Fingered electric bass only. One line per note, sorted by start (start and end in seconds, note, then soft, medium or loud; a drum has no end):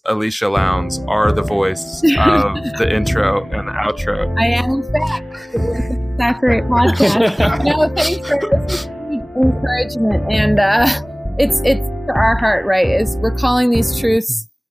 0.56 0.96 C2 loud
1.25 1.44 D2 medium
1.93 muted fingered electric bass stroke soft
2.16 2.55 D2 medium
2.84 3.03 C2 medium
3.07 3.26 C3 loud
3.30 muted fingered electric bass stroke soft
3.52 3.72 C2 medium
3.98 4.17 E1 medium
4.21 4.60 F1 loud
4.89 5.08 A1 medium
5.56 muted fingered electric bass stroke soft
5.79 6.19 B1 medium
6.47 6.67 C2 medium
6.70 6.90 F2 medium
7.38 8.17 D2 medium
8.52 8.72 C2 medium
9.20 muted fingered electric bass stroke soft
9.43 9.82 D2 medium
10.11 10.31 D2 medium
10.34 10.53 D3 medium
10.57 muted fingered electric bass stroke soft
10.79 10.99 D2 medium
11.25 11.44 F#1 medium
11.47 11.87 G1 loud
12.16 12.35 G1 medium
12.84 muted fingered electric bass stroke soft
13.07 13.46 B1 medium
13.75 13.94 C2 medium
13.98 14.17 G2 medium